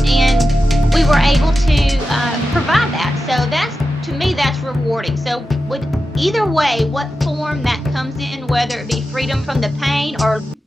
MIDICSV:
0, 0, Header, 1, 5, 480
1, 0, Start_track
1, 0, Key_signature, -1, "minor"
1, 0, Tempo, 425532
1, 318, Time_signature, 4, 2, 24, 8
1, 11887, End_track
2, 0, Start_track
2, 0, Title_t, "Analog synth pad"
2, 0, Program_c, 0, 89
2, 0, Note_on_c, 0, 62, 83
2, 0, Note_on_c, 0, 69, 80
2, 0, Note_on_c, 0, 77, 98
2, 2192, Note_off_c, 0, 62, 0
2, 2192, Note_off_c, 0, 69, 0
2, 2194, Note_off_c, 0, 77, 0
2, 2237, Note_on_c, 0, 62, 81
2, 2237, Note_on_c, 0, 69, 73
2, 2237, Note_on_c, 0, 76, 93
2, 9872, Note_off_c, 0, 76, 0
2, 9920, Note_on_c, 0, 74, 90
2, 11887, Note_off_c, 0, 62, 0
2, 11887, Note_off_c, 0, 69, 0
2, 11887, Note_off_c, 0, 74, 0
2, 11887, End_track
3, 0, Start_track
3, 0, Title_t, "Sub bass"
3, 0, Program_c, 1, 38
3, 0, Note_on_c, 1, 26, 90
3, 675, Note_off_c, 1, 26, 0
3, 691, Note_on_c, 1, 26, 105
3, 1509, Note_off_c, 1, 26, 0
3, 1516, Note_on_c, 1, 29, 81
3, 2224, Note_off_c, 1, 29, 0
3, 11887, End_track
4, 0, Start_track
4, 0, Title_t, "Downlifter"
4, 0, Program_c, 2, 103
4, 2238, Note_on_c, 2, 60, 65
4, 6078, Note_off_c, 2, 60, 0
4, 11887, End_track
5, 0, Start_track
5, 0, Title_t, "Drums"
5, 77, Note_on_c, 9, 42, 55
5, 190, Note_off_c, 9, 42, 0
5, 318, Note_on_c, 9, 42, 83
5, 431, Note_off_c, 9, 42, 0
5, 453, Note_on_c, 9, 82, 77
5, 454, Note_on_c, 9, 63, 93
5, 558, Note_on_c, 9, 42, 54
5, 565, Note_off_c, 9, 82, 0
5, 567, Note_off_c, 9, 63, 0
5, 671, Note_off_c, 9, 42, 0
5, 794, Note_on_c, 9, 63, 64
5, 798, Note_on_c, 9, 42, 84
5, 907, Note_off_c, 9, 63, 0
5, 911, Note_off_c, 9, 42, 0
5, 935, Note_on_c, 9, 64, 74
5, 1037, Note_on_c, 9, 46, 89
5, 1048, Note_off_c, 9, 64, 0
5, 1150, Note_off_c, 9, 46, 0
5, 1175, Note_on_c, 9, 63, 96
5, 1277, Note_on_c, 9, 38, 111
5, 1277, Note_on_c, 9, 42, 83
5, 1288, Note_off_c, 9, 63, 0
5, 1390, Note_off_c, 9, 38, 0
5, 1390, Note_off_c, 9, 42, 0
5, 1519, Note_on_c, 9, 38, 57
5, 1519, Note_on_c, 9, 42, 57
5, 1521, Note_on_c, 9, 63, 55
5, 1632, Note_off_c, 9, 38, 0
5, 1632, Note_off_c, 9, 42, 0
5, 1634, Note_off_c, 9, 63, 0
5, 1757, Note_on_c, 9, 42, 82
5, 1870, Note_off_c, 9, 42, 0
5, 1891, Note_on_c, 9, 36, 106
5, 1893, Note_on_c, 9, 63, 85
5, 1996, Note_off_c, 9, 36, 0
5, 1996, Note_on_c, 9, 36, 62
5, 1999, Note_on_c, 9, 42, 57
5, 2003, Note_on_c, 9, 64, 86
5, 2006, Note_off_c, 9, 63, 0
5, 2109, Note_off_c, 9, 36, 0
5, 2112, Note_off_c, 9, 42, 0
5, 2116, Note_off_c, 9, 64, 0
5, 2133, Note_on_c, 9, 42, 40
5, 2133, Note_on_c, 9, 82, 52
5, 2238, Note_on_c, 9, 49, 75
5, 2245, Note_off_c, 9, 42, 0
5, 2245, Note_off_c, 9, 82, 0
5, 2350, Note_off_c, 9, 49, 0
5, 2371, Note_on_c, 9, 63, 78
5, 2373, Note_on_c, 9, 82, 69
5, 2484, Note_off_c, 9, 63, 0
5, 2485, Note_off_c, 9, 82, 0
5, 2723, Note_on_c, 9, 63, 56
5, 2836, Note_off_c, 9, 63, 0
5, 2849, Note_on_c, 9, 64, 67
5, 2962, Note_off_c, 9, 64, 0
5, 3090, Note_on_c, 9, 63, 94
5, 3203, Note_off_c, 9, 63, 0
5, 3432, Note_on_c, 9, 63, 59
5, 3545, Note_off_c, 9, 63, 0
5, 3812, Note_on_c, 9, 63, 90
5, 3813, Note_on_c, 9, 82, 43
5, 3924, Note_off_c, 9, 63, 0
5, 3925, Note_off_c, 9, 82, 0
5, 4288, Note_on_c, 9, 63, 93
5, 4292, Note_on_c, 9, 82, 68
5, 4400, Note_off_c, 9, 63, 0
5, 4405, Note_off_c, 9, 82, 0
5, 4632, Note_on_c, 9, 63, 60
5, 4745, Note_off_c, 9, 63, 0
5, 4781, Note_on_c, 9, 64, 70
5, 4894, Note_off_c, 9, 64, 0
5, 5011, Note_on_c, 9, 63, 81
5, 5124, Note_off_c, 9, 63, 0
5, 5353, Note_on_c, 9, 63, 66
5, 5466, Note_off_c, 9, 63, 0
5, 5728, Note_on_c, 9, 63, 83
5, 5841, Note_off_c, 9, 63, 0
5, 5972, Note_on_c, 9, 82, 47
5, 6085, Note_off_c, 9, 82, 0
5, 6207, Note_on_c, 9, 63, 94
5, 6211, Note_on_c, 9, 82, 72
5, 6320, Note_off_c, 9, 63, 0
5, 6324, Note_off_c, 9, 82, 0
5, 6559, Note_on_c, 9, 63, 65
5, 6672, Note_off_c, 9, 63, 0
5, 6691, Note_on_c, 9, 64, 72
5, 6804, Note_off_c, 9, 64, 0
5, 6938, Note_on_c, 9, 63, 81
5, 7050, Note_off_c, 9, 63, 0
5, 7278, Note_on_c, 9, 63, 59
5, 7390, Note_off_c, 9, 63, 0
5, 7652, Note_on_c, 9, 82, 47
5, 7659, Note_on_c, 9, 63, 91
5, 7764, Note_off_c, 9, 82, 0
5, 7772, Note_off_c, 9, 63, 0
5, 8128, Note_on_c, 9, 63, 90
5, 8131, Note_on_c, 9, 82, 71
5, 8241, Note_off_c, 9, 63, 0
5, 8244, Note_off_c, 9, 82, 0
5, 8475, Note_on_c, 9, 63, 66
5, 8588, Note_off_c, 9, 63, 0
5, 8620, Note_on_c, 9, 64, 69
5, 8732, Note_off_c, 9, 64, 0
5, 8859, Note_on_c, 9, 63, 88
5, 8972, Note_off_c, 9, 63, 0
5, 9196, Note_on_c, 9, 63, 55
5, 9309, Note_off_c, 9, 63, 0
5, 9573, Note_on_c, 9, 63, 91
5, 9685, Note_off_c, 9, 63, 0
5, 9812, Note_on_c, 9, 82, 50
5, 9925, Note_off_c, 9, 82, 0
5, 10052, Note_on_c, 9, 82, 79
5, 10055, Note_on_c, 9, 63, 91
5, 10165, Note_off_c, 9, 82, 0
5, 10168, Note_off_c, 9, 63, 0
5, 10393, Note_on_c, 9, 63, 60
5, 10506, Note_off_c, 9, 63, 0
5, 10527, Note_on_c, 9, 64, 63
5, 10640, Note_off_c, 9, 64, 0
5, 10772, Note_on_c, 9, 63, 91
5, 10884, Note_off_c, 9, 63, 0
5, 11122, Note_on_c, 9, 63, 63
5, 11234, Note_off_c, 9, 63, 0
5, 11489, Note_on_c, 9, 63, 78
5, 11493, Note_on_c, 9, 82, 49
5, 11601, Note_off_c, 9, 63, 0
5, 11606, Note_off_c, 9, 82, 0
5, 11887, End_track
0, 0, End_of_file